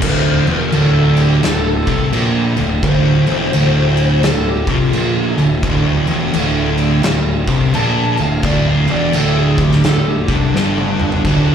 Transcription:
0.01 0.43 D1 loud
0.01 0.45 D2 loud
0.01 11.54 D3 medium
0.01 11.19 A3 medium
0.01 11.54 F4 medium
0.01 0.57 C5 medium
0.01 kick loud
0.01 crash loud
0.01 crash medium
0.46 0.70 E1 loud
0.46 0.72 E2 loud
0.46 crash medium
0.57 0.71 A#4 medium
0.72 1.39 D1 medium
0.72 1.41 D2 medium
0.72 0.96 A4 medium
0.72 crash medium
0.98 1.19 A4 medium
1.17 crash medium
1.21 1.43 G4 medium
1.42 1.84 D1 medium
1.42 1.78 D2 medium
1.42 1.66 A4 medium
1.42 snare loud
1.42 crash medium
1.68 2.04 A4 loud
1.87 2.11 C2 medium
1.87 2.12 C3 loud
1.87 kick medium
1.87 crash medium
2.12 2.54 A#1 medium
2.12 2.55 A#2 loud
2.12 crash medium
2.57 2.81 D1 medium
2.57 2.78 D2 medium
2.57 crash medium
2.83 3.24 D1 loud
2.83 3.26 D2 loud
2.83 4.20 C5 loud
2.83 kick loud
2.83 crash medium
3.26 3.52 E1 loud
3.26 3.52 E2 loud
3.26 crash medium
3.53 4.20 D1 medium
3.53 4.22 D2 medium
3.53 crash medium
3.97 crash medium
4.23 4.64 D1 medium
4.23 4.59 D2 medium
4.23 4.46 A4 medium
4.23 snare loud
4.23 crash medium
4.48 4.70 G4 loud
4.67 4.91 C2 medium
4.67 4.93 C3 loud
4.67 kick medium
4.67 crash medium
4.72 5.39 F4 medium
4.93 5.34 A#1 medium
4.93 5.36 A#2 loud
4.93 crash medium
5.37 5.62 D1 medium
5.37 5.58 D2 medium
5.37 crash medium
5.63 6.04 D1 loud
5.63 6.07 D2 loud
5.63 kick loud
5.63 crash medium
6.07 6.32 E1 loud
6.07 6.33 E2 loud
6.07 crash medium
6.33 6.99 D1 medium
6.33 7.02 D2 medium
6.33 crash medium
6.78 crash medium
7.03 7.44 D1 medium
7.03 7.39 D2 medium
7.03 snare loud
7.03 crash medium
7.47 7.72 C2 loud
7.47 7.73 C3 loud
7.47 kick medium
7.47 crash medium
7.73 8.15 A#1 medium
7.73 8.17 A#2 loud
7.73 8.20 A5 medium
7.73 crash medium
8.17 8.42 D1 medium
8.17 8.39 D2 medium
8.17 crash medium
8.21 8.44 F5 medium
8.43 8.85 D1 loud
8.43 8.87 D2 loud
8.43 8.67 D5 medium
8.43 kick loud
8.43 crash medium
8.68 8.90 F5 medium
8.87 9.12 E1 loud
8.87 9.13 E2 loud
8.87 9.13 D5 medium
8.87 crash medium
9.13 9.80 D1 medium
9.13 9.83 D2 medium
9.13 9.37 A4 medium
9.13 crash medium
9.39 9.61 G#4 medium
9.58 kick medium
9.58 crash medium
9.62 9.84 G4 medium
9.72 snare soft
9.84 10.25 D1 medium
9.84 10.19 D2 medium
9.84 10.07 A4 medium
9.84 snare loud
9.84 crash medium
10.09 10.31 G4 medium
10.28 10.52 C2 medium
10.28 10.53 C3 loud
10.28 kick medium
10.28 crash medium
10.32 10.54 D4 medium
10.54 11.20 G1 medium
10.54 11.23 G2 loud
10.54 11.54 D4 loud
10.54 snare medium
10.77 high tom medium
11.00 mid tom medium
11.12 floor tom loud
11.23 11.54 D1 loud
11.23 11.54 D2 loud
11.23 11.54 B4 medium
11.23 kick loud
11.23 crash medium

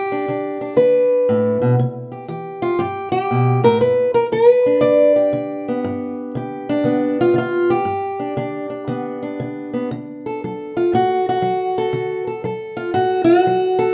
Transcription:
0.00 0.25 G2 medium
0.00 0.77 G4 medium
0.12 0.28 D4 soft
0.28 0.75 D3 medium
0.28 0.60 D4 soft
0.61 1.77 D4 soft
0.76 1.24 D3 medium
0.76 1.78 B4 medium
1.29 1.61 A2 medium
1.62 1.79 B2 medium
1.79 2.26 C3 medium
2.12 2.28 G4 soft
2.28 2.76 E3 medium
2.28 2.78 G4 soft
2.62 2.79 F4 medium
2.79 3.27 G2 medium
2.79 3.11 G4 medium
3.12 3.63 G4 medium
3.31 3.63 B2 medium
3.64 3.81 A2 medium
3.64 3.81 A#4 medium
3.81 4.28 G2 medium
3.81 4.14 B4 medium
4.14 4.24 A#4 medium
4.32 4.78 D3 medium
4.32 5.15 B4 medium
4.66 6.69 D4 soft
4.81 5.29 D3 medium
4.81 5.65 D5 loud
5.16 6.37 G4 soft
5.33 5.80 D3 medium
5.68 6.84 B3 soft
5.84 6.31 G2 medium
6.35 6.82 D3 medium
6.35 7.69 G4 soft
6.69 7.19 D4 medium
6.84 7.31 D3 medium
6.84 7.84 B3 soft
7.21 7.37 F4 medium
7.34 7.82 D3 medium
7.38 7.70 F4 loud
7.70 9.90 G4 medium
7.85 8.33 G2 medium
8.20 8.37 D4 soft
8.37 8.84 D3 medium
8.37 8.69 D4 soft
8.70 9.22 D4 soft
8.88 9.35 D3 medium
8.88 9.72 B3 soft
9.23 10.76 D4 soft
9.40 9.87 D3 medium
9.73 9.88 B3 soft
9.91 10.38 D3 medium
10.26 10.44 A4 soft
10.44 10.90 F#3 medium
10.44 11.77 A4 soft
10.77 10.93 F4 medium
10.93 11.40 A2 medium
10.93 11.26 F#4 medium
11.29 12.29 F#4 medium
11.42 11.90 F#3 medium
11.78 12.26 A4 medium
11.93 12.41 D3 medium
12.27 12.44 A4 soft
12.44 12.92 F#3 medium
12.44 13.78 A4 soft
12.77 12.94 F4 medium
12.94 13.43 A2 medium
12.94 13.23 F#4 medium
13.24 13.93 F#4 medium
13.47 13.93 F#3 medium
13.79 13.93 A4 medium

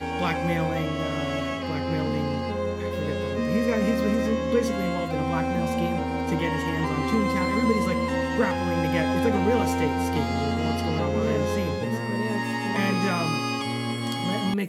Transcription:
0.00 1.62 E2 soft
0.00 0.77 C#4 soft
0.00 0.36 A#4 soft
0.00 0.77 G5 medium
0.35 0.79 C5 soft
0.76 1.65 C#4 soft
0.76 1.63 C#5 soft
0.76 1.63 E5 soft
1.62 3.40 F2 soft
1.62 2.08 C4 soft
1.62 2.51 G#4 soft
1.62 2.95 C5 medium
2.06 2.50 A#3 soft
2.49 2.93 G#3 soft
2.49 5.10 C5 soft
2.93 3.38 G#3 soft
2.93 3.38 C#5 soft
3.37 5.10 D#2 soft
3.37 3.83 A#3 soft
3.37 4.23 D#5 medium
3.81 4.27 C4 soft
4.26 5.09 C#4 soft
4.68 5.12 F5 soft
5.10 8.47 E2 soft
5.10 5.55 C4 soft
5.10 6.00 C5 soft
5.10 6.40 G5 soft
5.53 5.98 A#3 soft
5.96 6.40 C4 soft
5.96 6.84 A#4 soft
6.39 6.84 C#4 soft
6.39 6.85 A#5 medium
6.82 7.67 C4 soft
6.82 7.24 G4 soft
6.82 8.10 C6 medium
7.25 9.36 C5 soft
7.66 8.09 A#3 soft
8.08 8.51 C4 soft
8.08 8.52 A#5 medium
8.51 11.79 F2 medium
8.51 10.17 C4 soft
8.51 9.32 G#5 medium
9.33 10.17 A#4 soft
9.33 10.18 G5 medium
10.15 10.99 A#3 soft
10.15 10.57 G#4 soft
10.15 10.99 F5 medium
10.58 11.00 G#4 soft
10.98 11.83 G#3 soft
10.98 11.83 C5 soft
11.41 11.84 G#5 medium
11.83 12.65 A#2 medium
11.83 12.77 A#5 medium
12.28 13.18 C#4 soft
12.28 13.17 G#4 soft
12.76 13.52 A#2 soft
12.76 13.62 D#6 medium
13.18 14.00 C#4 soft
13.18 14.00 G#4 soft
13.61 14.35 A#2 soft
13.61 14.54 C#6 medium
14.01 14.54 C#4 soft
14.01 14.54 G#4 soft
14.44 14.54 A#2 soft

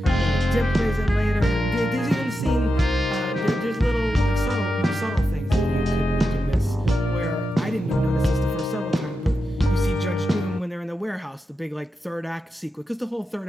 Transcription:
0.04 1.05 F1 loud
0.04 1.39 F3 medium
0.04 1.06 G#3 medium
0.04 1.06 C4 medium
0.04 1.40 C4 medium
0.04 0.58 F4 loud
0.04 1.06 C5 loud
0.04 kick loud
0.04 crash loud
0.10 1.43 G#3 medium
0.10 1.42 G5 medium
0.41 closed hi-hat medium
0.41 shaker medium
0.62 1.06 G4 medium
0.75 snare loud
0.75 closed hi-hat medium
1.08 1.35 G1 medium
1.08 1.39 G#4 medium
1.08 kick loud
1.08 shaker medium
1.39 1.70 A#1 loud
1.39 2.43 A#2 medium
1.39 2.44 F3 medium
1.39 2.44 D4 medium
1.39 2.09 D4 medium
1.39 2.09 F4 medium
1.39 1.94 A#4 loud
1.39 2.09 A#4 medium
1.39 2.45 A#4 medium
1.39 kick loud
1.43 closed hi-hat medium
1.77 closed hi-hat soft
1.77 shaker medium
1.97 2.09 G#4 medium
2.10 2.41 A#4 medium
2.10 snare loud
2.10 snare medium
2.10 closed hi-hat medium
2.40 4.10 C3 medium
2.40 4.11 G3 medium
2.45 2.99 C2 loud
2.45 4.12 D#4 medium
2.45 3.79 D#4 medium
2.45 3.79 G4 medium
2.45 4.14 A#4 medium
2.45 3.79 C5 loud
2.45 shaker medium
2.79 3.31 F4 loud
2.79 kick loud
2.79 closed hi-hat loud
3.13 closed hi-hat medium
3.13 shaker medium
3.34 3.79 G4 medium
3.34 snare soft
3.48 snare loud
3.48 closed hi-hat medium
3.81 4.08 A#1 medium
3.81 4.45 A#4 medium
3.81 kick loud
3.81 shaker medium
4.13 4.43 G1 loud
4.13 5.48 G2 medium
4.13 5.49 G3 medium
4.13 5.16 G4 medium
4.13 5.16 A#4 medium
4.13 5.16 D5 medium
4.13 kick loud
4.13 closed hi-hat medium
4.18 5.50 D4 medium
4.18 5.52 A#4 medium
4.49 4.80 A#4 medium
4.49 closed hi-hat medium
4.49 shaker medium
4.83 5.14 G4 medium
4.83 snare loud
4.83 snare medium
4.83 closed hi-hat medium
5.17 5.34 G1 medium
5.17 kick loud
5.17 shaker medium
5.50 6.50 F1 loud
5.50 6.84 F3 medium
5.50 6.86 C4 medium
5.50 6.52 G#4 medium
5.50 6.52 C5 medium
5.50 6.52 D#5 loud
5.50 kick loud
5.50 closed hi-hat loud
5.55 6.87 G4 medium
5.55 6.88 G#4 medium
5.86 closed hi-hat medium
5.86 shaker medium
6.20 snare loud
6.20 closed hi-hat medium
6.53 6.81 G1 medium
6.53 kick loud
6.53 shaker medium
6.84 7.15 A#1 loud
6.84 7.89 A#2 medium
6.84 7.89 F3 medium
6.84 7.90 D4 medium
6.84 7.91 A#4 medium
6.84 kick loud
6.89 7.56 F4 medium
6.89 7.56 A#4 medium
6.89 7.56 D5 medium
6.89 closed hi-hat medium
7.23 shaker medium
7.57 snare loud
7.57 snare medium
7.57 closed hi-hat medium
7.86 9.55 C3 medium
7.86 9.56 G3 medium
7.90 8.45 C2 loud
7.90 9.24 D#4 medium
7.90 9.58 D#4 medium
7.90 9.24 G4 medium
7.90 9.59 A#4 medium
7.90 9.24 C5 medium
7.90 shaker medium
8.24 kick loud
8.24 closed hi-hat loud
8.59 closed hi-hat medium
8.59 shaker medium
8.93 snare loud
8.93 closed hi-hat medium
9.26 9.54 A#1 medium
9.26 kick loud
9.26 shaker medium
9.58 9.88 G1 loud
9.58 10.61 G2 medium
9.58 10.61 G3 medium
9.58 10.61 D4 medium
9.58 10.61 G4 medium
9.58 10.61 A#4 loud
9.58 kick loud
9.58 closed hi-hat medium
9.63 10.61 D4 medium
9.63 10.61 A#4 medium
9.96 shaker medium
10.29 snare loud
10.29 snare medium
10.29 closed hi-hat medium

